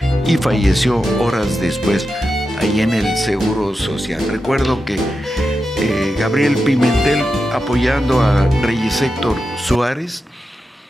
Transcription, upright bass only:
0.00 0.18 C2 medium
0.24 0.58 B1 medium
0.64 1.27 A1 medium
1.43 2.06 E1 medium
2.21 2.85 D2 medium
3.00 3.64 A1 medium
3.79 4.42 G1 medium
4.58 5.21 D2 medium
5.37 6.00 D2 loud
6.15 6.78 A1 medium
6.94 7.32 G1 medium
7.33 7.57 A1 medium
7.59 muted upright bass stroke soft
7.73 8.11 B1 medium
8.12 8.50 C2 medium
8.51 8.90 D2 medium
8.91 9.29 E2 loud
9.30 9.68 F2 medium
9.69 9.75 G2 medium

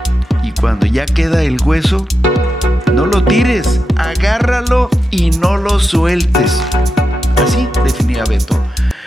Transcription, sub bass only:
0.05 0.22 B1 medium
0.56 0.73 B1 medium
1.08 1.24 B1 loud
1.59 1.76 B1 loud
2.10 2.27 B1 medium
2.61 2.78 B1 medium
3.13 3.29 B1 loud
3.64 3.81 B1 loud
4.15 4.32 B1 medium
4.67 4.83 B1 medium
5.18 5.35 B1 loud
5.69 5.86 B1 loud
6.20 6.37 B1 medium
6.72 6.88 B1 medium
7.23 7.40 B1 loud
7.74 7.91 B1 loud
8.26 8.42 B1 medium
8.77 8.91 B1 medium

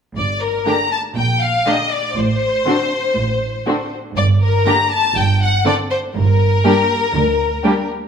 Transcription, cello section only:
0.16 0.56 G2 soft
1.17 1.56 A#2 soft
2.17 2.57 A2 soft
3.17 3.56 A2 medium
4.17 4.56 G2 medium
5.16 5.56 G2 medium
6.15 6.54 G2 medium
7.15 7.54 D2 medium

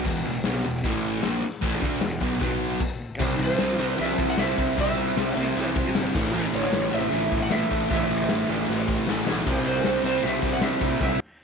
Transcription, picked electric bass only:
0.05 0.23 E1 medium
0.24 0.42 E1 medium
0.44 0.62 B1 medium
0.63 0.82 E1 medium
0.84 1.20 A1 medium
1.23 1.41 A#1 loud
1.43 muted picked electric bass stroke soft
1.62 1.81 A1 medium
1.82 2.00 D2 loud
2.01 2.19 E1 medium
2.21 2.40 B1 medium
2.41 2.77 B1 medium
3.20 3.33 C2 medium
3.39 3.53 C2 loud
3.60 3.73 C2 medium
3.79 3.93 C2 loud
3.99 4.13 C2 loud
4.19 4.32 C2 medium
4.38 4.52 C2 loud
4.57 4.71 C2 medium
4.78 4.91 C2 loud
4.97 5.11 C2 medium
5.17 5.30 C2 loud
5.36 5.50 C2 loud
5.57 5.84 C2 loud
5.95 6.09 G1 medium
6.15 6.28 A1 loud
6.34 6.48 A1 medium
6.53 6.67 A1 medium
6.74 6.87 A1 loud
6.93 7.07 A1 loud
7.12 7.26 A1 loud
7.32 7.45 A1 loud
7.50 7.64 A1 medium
7.71 7.85 A1 loud
7.90 8.04 A1 medium
8.10 8.24 A1 loud
8.29 8.43 A1 medium
8.49 8.63 A1 medium
8.69 8.96 A1 medium
9.09 9.22 A1 loud
9.26 9.40 B1 loud
9.46 9.60 C2 loud
9.65 9.79 C2 loud
9.85 9.99 C2 medium
10.04 10.18 C2 medium
10.23 10.37 C2 medium
10.43 10.57 C2 medium
10.60 10.75 C2 medium
10.81 10.95 C2 medium
11.00 11.14 C2 medium

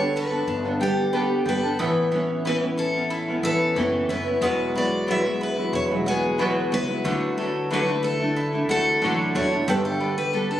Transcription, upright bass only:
0.00 0.44 G1 loud
0.47 1.42 G1 loud
1.46 1.76 G1 medium
1.80 3.40 A1 loud
3.43 3.74 A1 medium
3.76 4.06 F#1 medium
4.09 4.39 F#1 medium
4.41 5.69 E1 loud
5.73 6.68 E1 medium
6.72 7.02 C#2 medium
7.04 8.65 D2 loud
8.69 8.99 D2 medium
9.02 9.32 A1 medium
9.35 9.65 E1 medium
9.68 10.60 G1 loud

